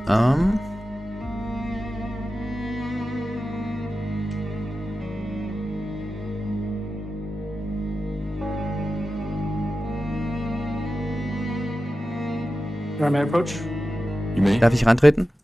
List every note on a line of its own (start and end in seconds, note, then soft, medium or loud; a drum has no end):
0.00 14.82 G#1 medium
0.00 1.22 G#3 medium
0.00 14.82 G#3 medium
0.00 5.50 D#4 medium
0.00 14.82 D#4 medium
0.00 14.82 A#4 medium
1.21 2.30 A#3 medium
1.21 impact medium
2.29 3.38 B3 medium
3.36 3.88 A#3 medium
3.89 5.02 G#3 loud
5.00 5.52 F#3 medium
5.51 7.11 G#3 medium
7.63 9.82 G#3 medium
8.41 14.82 C#4 medium
9.80 10.87 A#3 loud
10.85 11.85 B3 loud
11.85 11.94 B3 medium
11.92 12.49 A#3 loud
12.47 13.54 G#3 loud
13.53 14.08 E3 medium
14.06 14.82 D#3 medium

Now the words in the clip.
Ähm. Your Honor, may I approach? You may. Darf ich rantreten?